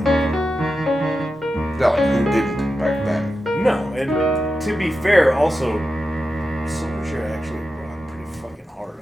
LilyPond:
<<
  \new Staff \with { instrumentName = "Grand piano" } { \time 7/8 \key ees \minor \tempo 4 = 93 des'8 ges'4 des'4 bes'4 | des'8 aes'4 des'4 bes'4 | <ees' ges' bes' ees''>2.~ <ees' ges' bes' ees''>8~ | <ees' ges' bes' ees''>2.~ <ees' ges' bes' ees''>8 | }
  \new Staff \with { instrumentName = "Cello" } { \clef bass \time 7/8 \key ees \minor ees,8 r8 ees8 r16 ees8 r8 ees,8 r16 | des,4 des,8 r16 aes,8 r8 des,8 r16 | ees,2.~ ees,8~ | ees,2.~ ees,8 | }
>>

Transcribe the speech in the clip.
I mean, yeah, like who didn't back then? no. And to be fair, also, Silverchair actually rocked pretty fucking hard.